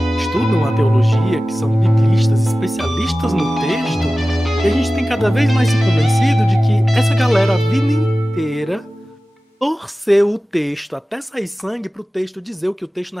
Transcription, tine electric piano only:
0.00 0.27 B3 medium
0.00 0.27 D4 medium
0.00 0.27 F4 medium
0.00 0.27 G#4 medium
0.36 0.98 A3 medium
0.36 0.98 C4 medium
0.36 0.98 E4 medium
0.36 0.98 A4 medium
1.12 1.74 A3 medium
1.12 1.74 C4 medium
1.12 1.75 E4 medium
1.12 1.75 A4 loud
1.86 2.37 A3 medium
1.86 2.37 C4 medium
1.86 2.37 E4 medium
1.86 2.37 A4 medium
2.46 2.77 A3 medium
2.46 2.77 C4 medium
2.46 2.77 E4 medium
2.46 2.77 A4 medium
3.24 3.72 B3 medium
3.24 3.72 D4 medium
3.24 3.72 F4 medium
3.24 3.72 G#4 medium
3.84 4.45 B3 medium
3.84 4.45 D4 medium
3.84 4.45 F4 medium
3.84 4.46 G#4 medium
4.58 5.08 B3 medium
4.58 5.08 D4 medium
4.58 5.08 F4 medium
4.58 5.08 G#4 medium
5.15 9.03 A3 medium
5.15 9.03 C4 medium
5.15 9.04 E4 medium
5.15 9.05 A4 medium

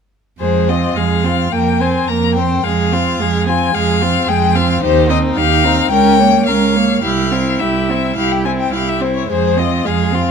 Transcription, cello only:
0.40 0.90 F2 soft
0.96 1.46 F2 soft
1.52 2.01 F2 soft
2.08 2.57 F2 soft
2.64 3.13 F2 soft
3.19 3.68 F2 soft
3.74 4.22 F2 soft
4.28 4.76 F2 soft
4.83 5.31 D#2 medium
5.37 5.85 D#2 medium
5.91 6.40 C#2 medium
6.47 6.96 C#2 soft
7.03 7.53 C2 soft
7.60 8.10 C2 soft
8.17 8.67 C2 soft
8.73 9.23 C2 soft
9.29 9.78 F2 soft
9.85 10.31 F2 soft

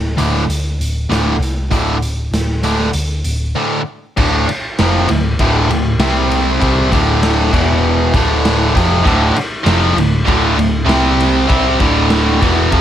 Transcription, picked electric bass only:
0.00 0.15 D1 medium
0.18 0.46 D1 medium
0.47 0.76 D2 medium
0.78 1.07 D1 medium
1.09 1.37 D1 medium
1.38 1.67 C2 medium
1.71 2.28 D1 medium
2.31 2.89 D1 medium
2.93 3.21 D2 medium
3.24 3.52 D1 medium
4.17 4.45 D1 medium
4.79 5.07 F1 medium
5.09 5.37 D1 medium
5.39 5.67 D1 medium
5.68 5.97 D1 medium
5.98 6.56 C2 medium
6.61 6.89 C2 loud
6.92 7.49 D1 loud
7.53 8.10 E1 loud
8.14 8.71 D1 medium
8.75 9.03 F1 medium
9.06 9.33 D1 loud
9.65 9.94 F1 medium
9.95 10.24 D1 medium
10.28 10.56 D1 medium
10.56 10.86 D1 medium
10.86 11.45 C2 loud
11.50 11.79 C2 medium
11.80 12.38 D1 loud
12.42 12.70 E1 medium
12.73 12.80 F1 loud

